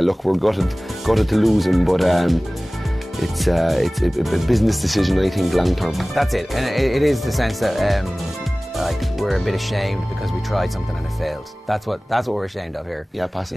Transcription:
0.60 A1 G3 C4 E4 A4 G5, kick, closed hi-hat, cabasa
0.77 closed hi-hat, cabasa
0.89 B4, open hi-hat, low conga, cabasa
1.04 E1 A4, closed hi-hat, cabasa
1.16 kick, snare, closed hi-hat, cabasa
1.32 G4, closed hi-hat, low conga, cabasa
1.45 C2, open hi-hat, cabasa
1.60 A4, closed hi-hat, cabasa
1.73 A4, kick, closed hi-hat, cabasa
1.88 closed hi-hat, cabasa
2.00 E2 G3 C4 E4 A4 B4, finger snap, open hi-hat, cabasa
2.16 A4, closed hi-hat, cabasa
2.28 kick, snare, closed hi-hat, cabasa
2.45 A1 G4, closed hi-hat
2.57 open hi-hat, cabasa
2.72 A1 A4, closed hi-hat, cabasa
2.84 A1 G3 C4 E4 A4, kick, closed hi-hat, cabasa
3.01 finger snap, closed hi-hat, cabasa
3.13 B4, open hi-hat, low conga, cabasa
3.29 E1 A4, closed hi-hat, high conga, cabasa
3.40 kick, snare, closed hi-hat, cabasa
3.56 G4, closed hi-hat, low conga, cabasa
3.69 C2, open hi-hat, cabasa
3.84 A4, closed hi-hat, cabasa
3.97 A4, kick, closed hi-hat, cabasa
4.13 closed hi-hat, cabasa
4.24 E2 G3 C4 E4 A4 B4, open hi-hat, cabasa
4.40 A4, kick, snare, closed hi-hat, cabasa
4.53 kick, snare, closed hi-hat, cabasa
4.69 D2 G4, finger snap, closed hi-hat
4.81 C5 F#5 D6, open hi-hat, cabasa
4.97 D2 D5, closed hi-hat, cabasa
5.09 D2 F#3 C4 D4 A4 D5 E5, kick, closed hi-hat, cabasa
5.25 closed hi-hat, cabasa
5.37 E5, open hi-hat, low conga, cabasa
5.53 A1 D5, closed hi-hat, cabasa
5.65 kick, snare, closed hi-hat, cabasa
5.81 C5, closed hi-hat, low conga, cabasa
5.93 F#2, open hi-hat, cabasa
6.09 D5, closed hi-hat, cabasa
6.22 D5, kick, closed hi-hat, cabasa
6.38 closed hi-hat, cabasa
6.49 A1 F#3 C4 D4 A4 C5 E5, finger snap, open hi-hat, cabasa
6.65 D5, closed hi-hat, cabasa
6.78 kick, snare, closed hi-hat, cabasa
6.94 D2 C5, closed hi-hat
7.07 D5, open hi-hat, cabasa
7.21 D2 D5, closed hi-hat, cabasa
7.33 C2 G3 C4 E4 A4 C5 E5 A5 E6, kick, closed hi-hat, cabasa
7.50 finger snap, closed hi-hat, cabasa
7.62 D5, open hi-hat, low conga, cabasa
7.78 G1 C5, closed hi-hat, high conga, cabasa
7.90 kick, snare, closed hi-hat, cabasa
8.06 B4, closed hi-hat, low conga, cabasa
8.18 E2, open hi-hat, cabasa
8.33 C5, closed hi-hat, cabasa
8.46 C5, kick, closed hi-hat, cabasa
8.62 closed hi-hat, cabasa
8.74 A1 D5, open hi-hat, cabasa
8.90 G3 C4 E4 A4 C5, kick, snare, closed hi-hat, cabasa
9.02 kick, snare, closed hi-hat, cabasa
9.18 B4, finger snap, closed hi-hat, cabasa
9.29 A1 G3 A3 C4 E4 G4 A4 A5 C6, kick, crash

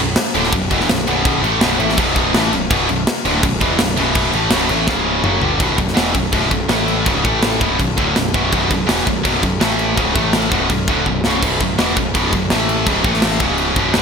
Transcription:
0.00 B0 B1 F#2
0.16 snare, crash
0.35 D1 D2 A2 D3, crash
0.44 snare
0.52 B0 B1 F#2, kick, crash
0.70 E1 E2 B2 E3, kick, crash
0.80 snare
0.89 B0 B1 F#2, snare, crash
1.07 B0 B1 F#2 B2, crash
1.25 kick, crash
1.43 A1 A2 E3 A3, crash
1.61 B0 B1 F#2 B2, snare, crash
1.78 A1 A2 E3 A3, crash
1.89 snare
1.97 B0 B1 F#2 B2, kick, crash
2.16 kick, crash
2.34 A1 A2 E3 A3, snare, crash
2.52 B0 B1 F#2, crash
2.70 B0 B1 F#2 B2, kick, crash
2.89 B0 B1 F#2, crash
3.07 snare, crash
3.25 D1 D2 A2 D3, crash
3.43 B0 B1 F#2, kick, crash
3.61 E1 E2 B2 E3, kick, crash
3.79 B0 B1 F#2, snare, crash
3.97 B0 B1 F#2 B2, crash
4.15 kick, crash
4.33 A1 A2 E3 A3, crash
4.51 B0 B1 F#2 B2, snare, crash
4.69 A1 A2 E3 A3, crash
4.87 C#1 C#2 G#2 C#3, kick, snare
5.23 F#1 F#2 C#3 F#3, mid tom
5.42 G1 G2 D3 G3, floor tom
5.58 B0 B1 F#2 B2, kick, crash
5.77 B0 B1 F#2, kick, crash
5.88 snare
5.95 E1 E2 B2 E3, snare, crash
6.14 B0 B1 F#2, kick, crash
6.32 B0 B1 F#2 B2, kick, crash
6.51 B0 B1 F#2, kick, crash
6.69 A1 A2 E3 A3, snare, crash
6.88 crash
7.05 C#1 C#2 G#2 C#3, kick, crash
7.24 A1 A2 E3 A3, kick, crash
7.43 snare, crash
7.60 B0 B1 F#2 B2, kick, crash
7.79 B0 B1 F#2, kick, crash
7.97 D1 D2 A2 D3, kick, crash
8.16 B0 B1 F#2, snare, crash
8.34 B0 B1 F#2 B2, kick, crash
8.52 B0 B1 F#2 B2, kick, crash
8.70 B0 B1 F#2, kick, crash
8.87 E1 E2 B2 E3, snare, crash
8.98 snare
9.07 B0 B1 F#2, kick, crash
9.24 B0 B1 F#2 B2, kick, crash
9.42 B0 B1 F#2, kick, crash
9.60 A1 A2 E3 A3, snare, crash
9.79 crash
9.96 C#1 C#2 G#2 C#3, kick, crash
10.14 A1 A2 E3 A3, kick, crash
10.33 snare, crash
10.50 B0 B1 F#2 B2, kick, crash
10.70 B0 B1 F#2, kick, crash
10.87 D1 D2 A2 D3, kick, crash
11.06 B0 B1 F#2, kick
11.24 B0 B1 F#2 B2, snare
11.43 B0 B1 F#2 B2, kick, crash
11.61 B0 B1 F#2, kick, crash
11.78 E1 E2 B2 E3, snare, crash
11.97 B0 B1 F#2, kick, crash
12.14 B0 B1 F#2 B2, kick, crash
12.33 B0 B1 F#2, kick, crash
12.50 A1 A2 E3 A3, snare, crash
12.69 crash
12.86 C#1 C#2 G#2 C#3, kick, crash
13.04 A1 A2 E3 A3, kick, crash
13.14 snare
13.22 snare, crash
13.31 snare
13.40 C#1 C#2 G#2 C#3, kick, crash
13.58 crash
13.76 B0 B1 F#2 B2, kick, crash
13.94 D1 D2 A2 D3, snare, crash

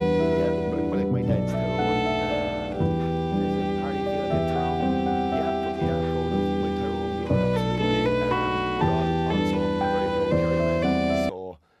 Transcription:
Already playing: E2 G3 B4 F#5
0.02 D4
0.18 E4 G4 E5
0.32 G4
0.39 D5
0.56 G4
0.61 G4
0.74 D4 E4
0.87 B4
0.93 G3
1.01 G4 B4
1.11 B2 D5
1.28 B1 A4 D5
1.53 E5
1.78 A3 D4 B4 F#5
2.05 E5
2.31 D5
2.80 E2 G4 B4
3.32 G3 D4 B4
4.06 D5
4.30 E2 E5
4.55 F#5
4.80 G3 C4 C5 G5
5.06 F#5
5.32 E5
5.81 E2 G4 B4
6.31 G3 D4 B4
7.29 B1 B4 D5
7.56 A4
7.80 A3 D4 A4 B4
8.05 B4
8.31 F#4 B5
8.80 E2 G4 A5
9.30 G3 D4 A4 B4
9.57 B4
9.81 G5
10.06 B4
10.31 E2 C5 D5
10.59 E5
10.82 G3 C4 C5 D5 F#5
11.10 E5

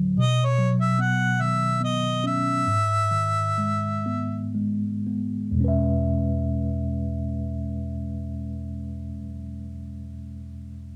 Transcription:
Already playing: D2 A2 D3 F#3
0.18 B2 D#5
0.45 C#5
0.58 F#3
0.81 E5
0.99 B3 F#5
1.40 D#3 E5
1.81 B3 D#5
2.24 C#4 E5
2.67 G#2
3.12 D#3
3.58 G#3
4.06 B3
4.55 G#3
5.07 B3
5.51 E2 B2
5.57 G#3 C#4
5.64 B4 E5

